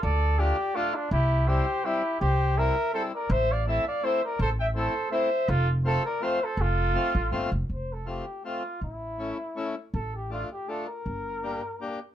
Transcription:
X:1
M:3/4
L:1/8
Q:"Swing" 1/4=164
K:F
V:1 name="Trumpet"
d2 d2 A F | G2 c2 G2 | c2 e2 c d | e f a f e d |
c g c2 e2 | A z c d f c | A4- A z | z6 |
z6 | z6 | z6 |]
V:2 name="Flugelhorn"
A2 G2 F D | E2 G2 E2 | G2 B2 A B | c d e d c B |
A e A2 c2 | F z A B c A | F4- F z | c A G2 F2 |
E4- E z | A G F G A B- | B4- B z |]
V:3 name="Accordion"
z2 [A,DF] z [A,DF] z | z2 [G,CE] z [G,CE] z | z2 [G,CE] z [G,CE] z | z2 [A,CE] z [A,CE] z |
z2 [A,CE] z [A,CE] z | z2 [A,CF] z [A,CF] z | z2 [A,CF] z [A,CF] z | z2 [A,CF] z [A,CF] z |
z2 [A,^CE] z [A,CE] z | z2 [A,DF] z [A,DF] z | z2 [B,DG] z [B,DG] z |]
V:4 name="Upright bass" clef=bass
D,,4 z2 | C,,4 z2 | C,,4 z2 | A,,,4 z2 |
A,,,4 z2 | F,,,4 z2 | F,,,3 A,,, G,,, F,,, | F,,,4 z2 |
A,,,4 z2 | A,,,4 z2 | G,,,4 z2 |]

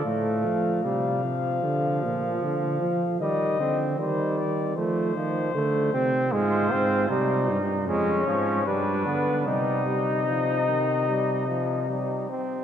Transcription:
X:1
M:4/4
L:1/8
Q:1/4=76
K:Fdor
V:1 name="Trumpet"
f8 | e2 c d c4 | [K:Cm] c3 z _d2 =B2 | e6- e z |]
V:2 name="Flugelhorn"
z8 | z8 | [K:Cm] F2 E2 _D2 =D2 | E6- E z |]
V:3 name="Trombone" clef=bass
=A,2 G, F,4- F, | G, C G,2 =A, F, A, C | [K:Cm] A, C G, z A, F, G, =B, | G, G, F, E, G, F, G, C |]
V:4 name="Bass trombone" clef=bass
=A,, F, C,2 D, B,, D, F, | E, D, E,2 F, E, D, C, | [K:Cm] A,, A,, C, G,, F,, A,, G,, D, | C,6- C, z |]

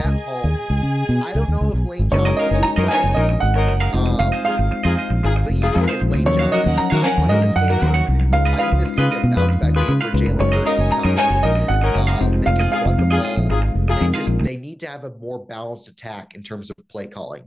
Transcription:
X:1
M:4/4
L:1/16
Q:1/4=116
K:Gblyd
V:1 name="Grand piano"
e12 z4 | d2 e2 b2 a2 e2 g4 z2 | f2 f8 z6 | d2 e2 b2 a2 e2 g4 z2 |
f2 f8 z6 | d2 e2 b2 a2 e2 g4 z2 | f2 f8 z6 |]
V:2 name="Violin section"
[Aa]16 | z3 [Eda] z2 [Eda]2 z8 | z16 | z3 [DBg] z2 [DBg]2 z8 |
z16 | z3 [Eda] z2 [Eda]2 z8 | z16 |]
V:3 name="Clean electric guitar"
z16 | z [ABe] [ABf] z2 [ABe] [ABe] z6 [ABf] z2 | z [Ace] [Acf] z2 [Ace] [Ace] z6 [Acf] z2 | z [Gdf] [Gdg] z2 [Gdf] [Gdf] z6 [Gdg] z2 |
z [F_ce] [Fcf] z2 [Fce] [Fce] z6 [Fcf] z2 | z [ABe] [ABf] z2 [ABe] [ABe] z6 [ABf] z2 | z [FAe] [FAf] z2 [FAe] [FAe] z6 [FAf] z2 |]
V:4 name="Horn section"
z16 | z2 [DEB] z2 [DEB] z2 [DEB] z2 [DEB]2 z3 | z2 [EFA] z2 [EFA] z2 [EFA] z2 [EFA]2 z3 | z2 [B,GB] z2 [B,GB] z2 [B,GB] z2 [B,GB]2 z3 |
z2 [FA_c] z2 [FAc] z2 [FAc] z2 [FAc]2 z3 | z2 [DEB] z2 [DEB] z2 [DEB] z2 [DEB]2 z3 | z2 [EFA] z2 [EFA] z2 [EFA] z2 [EFA]2 z3 |]
V:5 name="Tine electric piano"
z16 | [A,DEGB]12- [A,DEGB]2 [A,CEFc]2- | [A,CEFc]12 [A,CEFc]4 | [F,G,DEB]16 |
[A,DEF_c]12- [A,DEFc]2 [A,DEFc]2 | [A,DEGB]12- [A,DEGB]2 [A,CEFc]2- | [A,CEFc]12 [A,CEFB]4 |]
V:6 name="Fingered electric bass" clef=bass
D,, z2 E,, z D,, D,2 _C, z D,, E,, D,, _C,, z A,,, | G,,,2 z G,,, z G,, z G,,, B,,,2 A,,,2 G,,,2 F,,,2 | F,,, z2 A,,, z F,, z B,,, A,,,2 F,,,2 F,, z B,,, =D,, | E,,2 z E,, z E, z E,, A,,2 G,,2 E,,2 C,,2 |
D,,2 z D,, z D, z _C, F,,2 E,,2 D, z D,, F,,, | G,,,2 z G,,, z G,, z G,,, B,,,2 A,,,2 G,,,2 F,,,2 | F,,,2 z F,,, F,,2 z B,,, A,,,2 F,,,2 F,, z B,,, =D,, |]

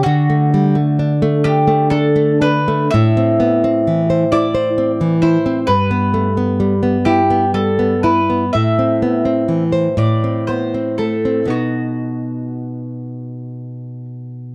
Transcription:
X:1
M:6/8
L:1/16
Q:3/8=42
K:Dmix
V:1 name="Mandolin"
F6 G2 A2 B2 | [K:Ador] e6 d4 c2 | B6 G2 A2 B2 | e6 d2 c2 A2 |
F8- F2 z2 |]
V:2 name="Nylon-string guitar"
D, A, G, A, D A, D A, D A, D A, | [K:Ador] A,, C B, C E, c E c C E, E C | G,, B, A, B, G, B, E B, G, B, E B, | A,, C B, C E, c A,, C B, C A, C |
[B,,B,^D]12 |]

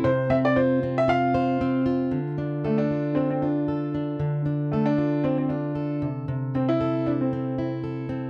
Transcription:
X:1
M:4/4
L:1/16
Q:"Swing 16ths" 1/4=115
K:Dm
V:1 name="Steel-string acoustic guitar"
C,2 C2 F2 C2 F2 c2 C2 F2 | D,2 D2 A2 F2 D2 F2 A2 D2 | D,2 D2 A2 F2 D2 F2 A2 C,2 | C,2 C2 A2 E2 C2 E2 A2 C2 |]
V:2 name="Upright piano"
c2 e d c3 e f6 z2 | z4 A, D3 C C D4 z2 | z4 A, D3 C C D4 z2 | z2 C E3 D C4 z4 z |]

